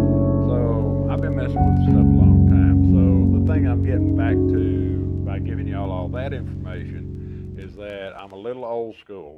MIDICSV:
0, 0, Header, 1, 2, 480
1, 0, Start_track
1, 0, Tempo, 1474201
1, 511, Time_signature, 6, 3, 24, 8
1, 511, Tempo, 1273885
1, 3185, End_track
2, 0, Start_track
2, 0, Title_t, "Grand piano"
2, 0, Program_c, 0, 0
2, 0, Control_c, 0, 64, 127
2, 0, Note_on_c, 0, 30, 36
2, 0, Note_on_c, 0, 57, 28
2, 0, Note_on_c, 0, 62, 29
2, 0, Note_on_c, 0, 64, 29
2, 0, Note_on_c, 0, 69, 29
2, 0, Note_on_c, 0, 73, 48
2, 500, Note_off_c, 0, 62, 0
2, 501, Note_off_c, 0, 30, 0
2, 501, Note_off_c, 0, 57, 0
2, 503, Note_off_c, 0, 64, 0
2, 503, Note_off_c, 0, 69, 0
2, 509, Note_on_c, 0, 78, 39
2, 518, Note_on_c, 0, 30, 33
2, 520, Control_c, 0, 64, 0
2, 523, Note_off_c, 0, 73, 0
2, 610, Control_c, 0, 64, 127
2, 625, Note_on_c, 0, 37, 31
2, 743, Note_on_c, 0, 42, 26
2, 863, Note_on_c, 0, 49, 26
2, 1002, Note_on_c, 0, 54, 28
2, 1123, Note_on_c, 0, 58, 25
2, 1259, Note_on_c, 0, 61, 25
2, 1398, Note_on_c, 0, 63, 23
2, 1539, Note_on_c, 0, 66, 22
2, 2214, Note_off_c, 0, 78, 0
2, 2224, Note_off_c, 0, 30, 0
2, 2332, Note_off_c, 0, 37, 0
2, 2449, Note_off_c, 0, 42, 0
2, 2491, Note_off_c, 0, 66, 0
2, 2492, Note_off_c, 0, 58, 0
2, 2492, Note_off_c, 0, 61, 0
2, 2492, Note_off_c, 0, 63, 0
2, 2493, Note_off_c, 0, 49, 0
2, 2498, Note_off_c, 0, 54, 0
2, 2782, Control_c, 0, 64, 0
2, 3185, End_track
0, 0, End_of_file